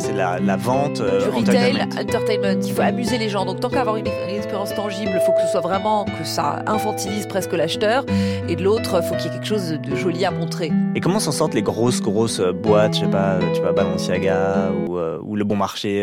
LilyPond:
\new Staff \with { instrumentName = "Nylon-string guitar" } { \time 6/8 \key e \minor \tempo 4. = 59 << { g'4 c''8 b'4. | b'4. a'4 b'8 | c''4 d''8 e''4 fis''8 | fis''4 g''8 fis''4 r8 |
b'4 e''8 dis''4 fis'8 | g'4. r4. | \key e \major gis'4 b'8 cis''8 b'4 | } \\ { c8 g8 c'8 b8 g8 c'8 | b,8 g8 <g f'>8 c8 b8 <b e'>8 | a,8 a8 a'8 g'8 a'8 a8 | a,8 b8 b'8 a'8 b'8 b8 |
g,8 b8 <b e'>8 b,8 a8 <a c'>8 | e8 g8 b8 a8 g8 b8 | e8 gis8 b8 gis8 b8 gis8 | } >> }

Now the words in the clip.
C'est la, la vente du retail entertainment. Il faut amuser les gens. Donc tant qu'avoir une, ex- une expérience tangible, il faut que ce soit vraiment que ça infantilise presque l'acheteur. Et de l'autre, il faut qu'il y ait quelque chose de, joli à montrer. Et comment s'en sortent les grosses, grosses euh, boîtes Je sais pas, euh, tu vois, Balenciaga ou, euh, ou Le Bon Marché.